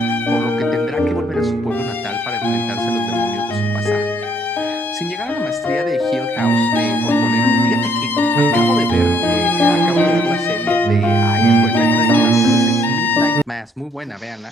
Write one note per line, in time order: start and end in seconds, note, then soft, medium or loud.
0.00 0.97 G5 medium
0.26 0.58 A#2 medium
0.26 0.47 D4 medium
0.26 1.48 A#4 medium
0.62 0.82 D#4 medium
0.98 1.14 F2 medium
0.98 1.18 D4 medium
1.34 1.66 A#2 medium
1.34 1.54 G#4 medium
1.70 2.12 G4 medium
1.70 2.10 F5 medium
2.09 2.46 G5 medium
2.41 2.58 A#2 medium
2.41 2.62 F4 medium
2.41 3.52 G#5 medium
2.77 3.10 A#2 medium
2.77 2.98 F4 medium
3.12 3.54 F4 medium
3.51 3.67 G#2 medium
3.51 4.24 D#5 medium
3.85 4.27 G#4 medium
4.22 4.58 G5 medium
4.56 4.98 D#4 medium
4.56 5.28 G#5 medium
5.29 5.50 D#4 medium
5.29 5.63 D#5 medium
5.29 5.68 D#5 medium
5.64 5.85 F4 medium
5.64 6.38 C5 medium
5.64 5.82 D#5 medium
6.00 6.21 D#4 soft
6.00 6.40 G5 medium
6.38 6.70 A#2 medium
6.38 6.77 A#5 medium
6.73 8.18 A#2 medium
6.73 6.93 D#4 medium
6.73 7.12 G#5 medium
7.08 7.29 D4 medium
7.08 7.84 A#5 medium
7.44 7.85 C4 medium
7.83 8.19 C6 medium
8.16 8.37 D4 medium
8.16 8.56 A#5 medium
8.35 8.51 D3 medium
8.53 8.69 A#2 medium
8.53 8.94 F4 medium
8.53 8.91 C6 medium
8.89 9.21 F2 medium
8.89 9.99 G#5 medium
9.23 10.69 F3 medium
9.23 9.44 D#4 medium
9.60 9.80 D4 medium
9.96 10.37 D#4 medium
9.96 10.35 G5 medium
10.33 10.68 D#5 medium
10.67 10.88 F4 medium
10.67 10.85 D#5 medium
10.84 11.01 G#2 medium
11.03 11.19 G#2 medium
11.03 11.24 F4 medium
11.03 11.78 G5 medium
11.38 11.71 A#2 medium
11.73 13.18 A#2 medium
11.73 11.95 D#4 medium
11.73 12.15 A#5 medium
12.09 12.30 D4 medium
12.14 12.85 G#5 medium
12.44 12.86 C4 medium
12.83 13.42 A#5 medium
13.16 13.37 D4 medium
13.35 13.42 D3 medium